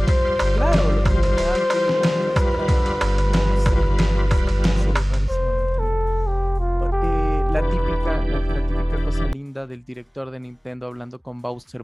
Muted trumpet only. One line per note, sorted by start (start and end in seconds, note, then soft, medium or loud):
0.09 0.55 C5 loud
0.59 1.03 D5 medium
1.07 2.39 C5 loud
2.37 4.97 B4 medium
5.30 5.81 C5 medium
5.79 6.28 A4 medium
6.27 6.59 G4 medium
6.59 6.90 F4 medium
6.92 7.59 G4 medium
7.58 8.23 B4 medium